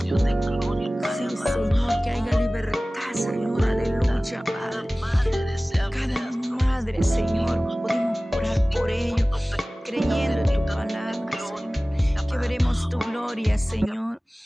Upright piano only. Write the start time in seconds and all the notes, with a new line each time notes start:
Already playing: C#3 G#3 A#3 F#4
0.11 C#3 F#3
0.18 G#3 A#3
0.24 F4
3.14 C#3 F#3 G#3
3.19 A#3 F4
3.54 C3 F3
3.60 G3 A3
3.66 E4
6.97 E3 F#3
7.04 G#3 B3
7.10 E4
9.96 F#3 D4
10.03 A3 C#4
10.09 E4
13.82 F#3